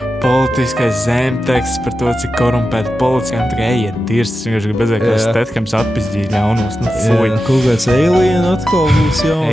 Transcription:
0.00 0.49 G#1 medium
0.00 0.49 G#3 medium
0.00 0.47 C4 medium
0.00 0.48 F#4 medium
0.00 0.48 A4 medium
0.00 0.23 D5 medium
0.24 0.79 C5 medium
0.49 1.25 D#2 medium
0.49 1.54 D#3 medium
0.49 1.26 C4 soft
0.49 1.26 F#4 medium
0.49 1.26 A4 medium
0.77 1.59 D#5 medium
1.28 1.54 A#1 medium
1.28 2.32 F3 medium
1.28 2.32 C4 medium
1.28 2.32 D#4 medium
1.55 1.80 C#2 medium
1.55 2.59 C#3 medium
1.55 2.10 G5 medium
1.81 2.61 C#2 medium
2.06 2.35 F5 medium
2.34 3.11 F3 medium
2.34 3.11 C4 medium
2.34 3.11 D#4 medium
2.34 2.84 D#5 medium
2.61 3.36 G#1 medium
2.61 3.65 G#2 medium
2.85 3.12 C#5 medium
3.14 3.66 F3 medium
3.14 3.66 C4 medium
3.14 3.66 D#4 medium
3.14 3.41 C#5 medium
3.39 3.65 C#2 medium
3.39 3.89 F#5 medium
3.66 3.91 E2 medium
3.66 4.71 E3 medium
3.66 3.83 G3 soft
3.66 3.83 D4 medium
3.66 3.84 F#4 medium
3.93 4.72 E2 medium
3.93 4.69 G3 medium
3.93 4.69 D4 medium
3.93 4.69 F#4 medium
4.72 5.47 A1 medium
4.72 5.76 A3 medium
4.72 5.74 C#4 medium
4.72 5.74 G4 medium
4.72 5.75 B4 medium
5.00 5.81 C#5 medium
5.51 5.76 A1 medium
5.78 6.02 D2 medium
5.78 6.81 D3 medium
5.78 6.30 F#3 soft
5.78 6.31 E4 soft
5.78 6.28 D5 medium
5.78 kick medium
5.78 cross-stick medium
5.78 snare soft
5.78 shaker medium
6.03 6.83 D2 medium
6.03 snare soft
6.03 shaker soft
6.30 6.86 F#5 medium
6.30 snare soft
6.30 shaker medium
6.56 7.32 F#3 medium
6.56 7.33 C#4 medium
6.56 7.33 E4 medium
6.56 kick soft
6.56 cross-stick medium
6.56 snare soft
6.56 shaker medium
6.82 7.58 A1 medium
6.82 7.86 A2 medium
6.82 kick medium
6.82 snare soft
6.82 shaker medium
6.86 7.12 E5 medium
7.09 7.92 C#5 medium
7.09 snare soft
7.09 shaker soft
7.36 7.87 F#3 medium
7.36 7.87 C#4 medium
7.36 7.87 E4 medium
7.36 cross-stick medium
7.36 snare soft
7.61 7.87 A1 medium
7.61 kick soft
7.61 snare soft
7.61 shaker medium
7.88 8.13 G#1 medium
7.88 8.92 G#2 soft
7.88 8.11 F#3 soft
7.88 8.11 B3 medium
7.88 8.11 C#4 medium
7.88 8.16 D#5 medium
7.88 kick medium
7.88 snare soft
7.88 shaker medium
8.13 8.94 G#1 medium
8.13 8.90 F#3 medium
8.13 8.90 B3 medium
8.13 8.90 C#4 medium
8.13 8.68 F#5 medium
8.13 cross-stick medium
8.13 snare soft
8.13 shaker soft
8.41 snare soft
8.67 9.22 B5 loud
8.67 kick soft
8.67 snare soft
8.67 shaker medium
8.93 9.34 G1 medium
8.93 9.34 G2 medium
8.93 9.34 F3 medium
8.93 9.34 B3 medium
8.93 9.34 E4 medium
8.93 kick medium
8.93 cross-stick medium
8.93 snare soft
8.93 shaker medium
9.19 9.34 D5 medium
9.19 snare soft
9.19 shaker soft

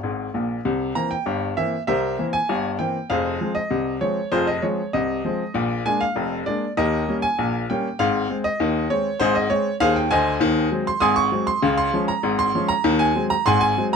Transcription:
0.00 0.26 G#1 medium
0.00 0.27 G#2 medium
0.00 0.31 G#4 medium
0.00 0.31 D#5 medium
0.00 0.30 G#5 medium
0.34 0.57 A#1 medium
0.34 0.57 A#2 medium
0.65 0.91 C2 medium
0.65 0.91 C3 medium
0.95 1.13 E3 soft
0.95 1.13 A#3 medium
0.95 1.13 C4 medium
0.95 1.11 A#5 medium
1.11 1.48 G5 medium
1.26 1.52 G1 medium
1.26 1.52 G2 medium
1.57 1.74 E3 soft
1.57 1.74 A#3 medium
1.57 1.75 C4 medium
1.57 1.82 E5 medium
1.87 2.14 C2 medium
1.87 2.14 C3 medium
1.87 2.31 A#4 medium
1.87 2.31 C5 medium
1.87 2.24 E5 medium
2.19 2.36 E3 medium
2.19 2.36 A#3 medium
2.19 2.36 C4 medium
2.33 2.70 G#5 medium
2.49 2.75 G1 medium
2.49 2.75 G2 medium
2.79 2.96 E3 soft
2.79 2.97 A#3 soft
2.79 2.97 C4 medium
2.79 3.08 G5 medium
3.10 3.36 F1 medium
3.10 3.36 F2 medium
3.10 3.53 G#4 medium
3.10 3.53 C5 medium
3.10 3.53 F5 medium
3.41 3.58 F3 soft
3.41 3.58 G#3 medium
3.41 3.58 C4 medium
3.55 3.92 D#5 medium
3.70 3.97 C2 medium
3.70 3.97 C3 medium
4.01 4.18 F3 soft
4.01 4.18 G#3 soft
4.01 4.19 C4 medium
4.01 4.30 C#5 medium
4.32 4.58 F1 medium
4.32 4.58 F2 medium
4.32 4.47 F4 medium
4.32 4.47 G#4 medium
4.32 4.47 C5 loud
4.47 4.63 D#5 medium
4.62 4.80 F3 medium
4.62 4.80 G#3 medium
4.62 4.80 C4 soft
4.62 4.92 C#5 medium
4.93 5.20 C2 medium
4.93 5.20 C3 medium
4.93 5.52 D#5 medium
5.25 5.41 F3 medium
5.25 5.42 G#3 soft
5.25 5.42 C4 medium
5.54 5.81 A#1 medium
5.54 5.81 A#2 loud
5.86 6.02 G#3 medium
5.86 6.02 A#3 medium
5.86 6.03 D4 medium
5.86 6.01 G#5 medium
6.01 6.37 F5 medium
6.16 6.42 F1 medium
6.16 6.42 F2 medium
6.46 6.63 G#3 medium
6.46 6.64 A#3 medium
6.46 6.64 D4 medium
6.46 6.71 D5 medium
6.77 7.03 D#2 medium
6.77 7.03 D#3 medium
6.77 7.20 G4 medium
6.77 7.20 A#4 medium
6.77 7.14 D#5 loud
7.08 7.25 G3 medium
7.08 7.25 A#3 medium
7.08 7.26 C#4 medium
7.22 7.59 G#5 medium
7.39 7.64 A#1 medium
7.39 7.64 A#2 medium
7.70 7.86 G3 medium
7.70 7.87 A#3 medium
7.70 7.87 C#4 medium
7.70 7.98 G5 medium
7.99 8.25 G#1 medium
7.99 8.25 G#2 medium
7.99 8.35 F5 loud
8.29 8.46 G#3 medium
8.29 8.47 C4 medium
8.44 8.88 D#5 medium
8.60 8.86 D#2 medium
8.60 8.86 D#3 medium
8.90 9.07 G#3 medium
8.90 9.07 C4 medium
8.90 9.19 C#5 medium
9.20 9.46 G#1 medium
9.20 9.46 G#2 loud
9.20 9.35 D#4 medium
9.20 9.35 G#4 medium
9.20 9.35 C5 loud
9.35 9.51 D#5 medium
9.50 9.67 G#3 medium
9.50 9.67 C4 medium
9.50 9.74 C#5 loud
9.80 10.07 D#2 medium
9.80 10.07 D#3 medium
9.80 9.95 G#4 medium
9.80 9.95 C5 medium
9.80 9.96 F5 loud
9.96 10.11 G5 medium
10.11 10.36 D2 medium
10.11 10.36 D3 medium
10.11 10.84 C5 medium
10.11 10.84 D#5 medium
10.11 10.72 G#5 loud
10.40 10.67 D#2 medium
10.40 10.67 D#3 loud
10.72 10.89 F#3 medium
10.72 10.89 G#3 medium
10.72 10.89 C4 medium
10.87 11.00 C6 loud
11.00 11.28 G#1 loud
11.00 11.28 G#2 medium
11.00 11.16 G#5 medium
11.00 11.16 C6 medium
11.00 11.17 D#6 loud
11.16 11.46 C#6 loud
11.32 11.49 F#3 medium
11.32 11.49 G#3 medium
11.32 11.49 C4 medium
11.47 11.72 C6 loud
11.62 11.89 C#2 medium
11.62 11.89 C#3 loud
11.77 12.02 C6 loud
11.93 12.10 F3 medium
11.93 12.11 G#3 medium
11.93 12.11 C#4 medium
12.08 12.38 A#5 medium
12.23 12.50 G#1 medium
12.23 12.50 G#2 medium
12.39 12.68 C6 loud
12.55 12.72 F3 medium
12.55 12.72 G#3 medium
12.55 12.72 C#4 medium
12.68 12.94 A#5 loud
12.84 13.11 D#2 loud
12.84 13.11 D#3 loud
12.99 13.24 G#5 loud
13.15 13.32 F#3 medium
13.15 13.32 G#3 medium
13.15 13.33 C4 medium
13.30 13.46 A#5 loud
13.46 13.72 G#1 loud
13.46 13.72 G#2 medium
13.46 13.61 F#5 medium
13.46 13.59 G#5 medium
13.46 13.61 C6 loud
13.61 13.85 G#5 loud
13.77 13.94 F#3 medium
13.77 13.94 G#3 medium
13.77 13.94 C4 medium

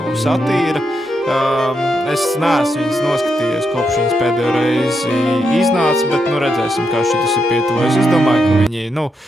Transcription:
0.00 0.36 C5 medium
0.06 0.13 D#4 medium
0.24 0.40 C4 medium
0.41 0.60 D4 medium
0.41 0.76 G4 medium
0.58 0.75 D#4 medium
0.75 1.08 F4 medium
0.75 1.08 G#4 medium
1.08 1.41 G4 medium
1.08 1.24 A#4 medium
1.24 1.43 C5 medium
1.41 1.75 G#4 medium
1.41 1.58 D5 medium
1.58 1.65 D#5 medium
1.75 2.10 F4 medium
1.75 2.08 F5 medium
2.08 2.41 G4 medium
2.08 2.26 D5 medium
2.24 2.41 B4 medium
2.41 2.74 D4 medium
2.41 2.58 C5 medium
2.58 2.65 D5 medium
2.74 2.93 D#4 medium
2.74 3.73 D#5 medium
2.91 3.10 F4 medium
3.09 3.26 G4 medium
3.25 3.41 D#4 medium
3.42 3.49 F4 medium
3.59 3.78 G4 medium
3.76 4.11 G#4 medium
3.76 3.83 C5 medium
3.76 4.39 F5 loud
3.93 4.09 A#4 medium
4.10 4.42 F4 medium
4.10 4.17 G#4 medium
4.26 4.42 F4 medium
4.42 4.78 D#4 medium
4.42 4.59 G4 medium
4.42 4.77 C5 medium
4.60 4.67 G#4 medium
4.76 5.09 C#4 medium
4.76 5.08 A#4 medium
4.76 5.11 C#5 medium
5.09 5.41 C4 medium
5.09 5.42 C5 medium
5.09 5.25 D#5 medium
5.25 5.32 F5 medium
5.42 5.75 A#3 medium
5.42 5.76 C#5 medium
5.42 5.59 G5 medium
5.60 5.76 G#5 medium
5.76 6.09 G4 medium
5.76 6.12 A#4 medium
5.76 6.09 A#5 loud
6.09 6.42 F4 medium
6.09 6.43 C5 medium
6.09 6.17 G5 medium
6.25 6.32 E5 medium
6.42 6.75 E4 medium
6.42 6.76 G4 medium
6.42 6.59 F5 medium
6.59 6.78 G5 medium
6.76 7.74 F4 medium
6.76 6.91 G#4 medium
6.76 7.78 G#5 medium
6.92 7.11 A#4 medium
7.10 7.27 C5 medium
7.26 7.42 G#4 medium
7.43 7.50 A#4 medium
7.60 7.79 C5 medium
7.76 8.40 C3 medium
7.76 8.67 D#4 medium
7.76 8.67 D#5 medium
7.76 7.95 G5 medium
7.94 8.11 F5 medium
8.09 8.28 D#5 medium
8.26 8.43 C5 medium
8.44 8.67 G2 medium
8.44 8.62 D5 medium
8.60 8.67 D#5 medium

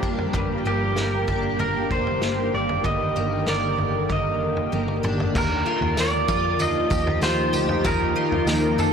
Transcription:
0.00 0.33 G2 medium
0.00 0.31 F3 medium
0.00 0.31 G3 medium
0.00 0.65 A#3 medium
0.00 5.31 A#3 medium
0.00 1.27 D4 medium
0.00 5.31 G4 medium
0.00 kick medium
0.18 floor tom medium
0.33 0.62 G1 medium
0.33 2.83 G2 medium
0.33 5.31 D3 medium
0.33 5.31 D#3 medium
0.33 kick medium
0.33 floor tom loud
0.65 0.94 G1 medium
0.65 1.59 A#3 medium
0.65 1.63 G4 medium
0.96 1.25 G1 medium
0.96 3.47 A#4 medium
0.96 snare medium
1.28 1.56 G1 medium
1.28 1.90 D4 medium
1.28 kick medium
1.28 floor tom medium
1.59 1.87 G1 loud
1.59 2.22 A#3 medium
1.59 1.91 A#4 medium
1.59 floor tom medium
1.91 2.22 F1 medium
1.91 2.53 D4 soft
1.91 2.54 C5 medium
1.91 kick medium
2.07 floor tom medium
2.22 2.50 G1 medium
2.22 3.15 A#3 medium
2.22 snare medium
2.54 2.81 G1 medium
2.54 2.85 D5 medium
2.69 floor tom medium
2.84 3.12 G1 medium
2.84 5.35 G2 medium
2.84 3.49 D#5 medium
2.84 kick loud
2.84 floor tom loud
3.16 3.44 G1 medium
3.16 4.09 A#3 medium
3.46 3.75 G1 medium
3.46 6.90 A#4 medium
3.46 4.12 D5 medium
3.46 snare loud
3.78 4.06 G1 medium
3.78 floor tom medium
4.09 4.42 G1 medium
4.09 4.72 A#3 soft
4.09 5.01 D#5 medium
4.09 kick medium
4.09 floor tom medium
4.42 4.69 F1 medium
4.57 floor tom medium
4.72 5.00 G1 medium
4.72 5.97 A#3 medium
4.72 high tom soft
4.88 mid tom medium
5.03 5.31 G1 medium
5.03 5.41 D4 medium
5.03 mid tom medium
5.20 floor tom medium
5.34 5.63 D#2 loud
5.34 8.93 F3 medium
5.34 8.93 A#3 medium
5.34 8.93 D#4 medium
5.34 8.93 G4 medium
5.34 6.01 A#4 medium
5.34 kick loud
5.34 floor tom loud
5.34 crash medium
5.34 tambourine medium
5.66 6.28 F4 medium
5.81 5.95 D#2 medium
5.81 floor tom medium
5.97 6.25 D#2 loud
5.97 8.46 A#3 medium
5.97 6.61 D5 loud
5.97 snare loud
5.97 tambourine medium
6.28 6.59 F2 medium
6.28 7.21 F4 medium
6.28 kick medium
6.28 floor tom medium
6.28 tambourine medium
6.59 6.87 D#2 loud
6.59 8.93 F3 medium
6.59 7.22 D#5 loud
6.59 floor tom medium
6.59 tambourine medium
6.90 7.19 D#2 loud
6.90 7.52 G4 medium
6.90 kick medium
6.90 tambourine medium
7.07 floor tom medium
7.22 7.50 D#2 medium
7.22 8.15 F4 medium
7.22 7.87 C5 medium
7.22 snare loud
7.22 tambourine medium
7.53 7.81 D2 medium
7.53 8.93 G4 medium
7.53 tambourine medium
7.69 floor tom medium
7.84 8.12 D#2 loud
7.84 8.93 D#3 medium
7.84 8.82 A#4 medium
7.84 kick loud
7.84 floor tom loud
7.84 tambourine medium
8.16 8.78 F4 medium
8.32 8.46 D#2 medium
8.32 floor tom medium
8.47 8.74 D#2 medium
8.47 8.93 A#3 medium
8.47 snare loud
8.47 tambourine medium
8.78 8.93 F2 medium
8.78 8.93 F4 medium
8.78 8.93 A4 medium
8.78 floor tom medium
8.78 tambourine medium

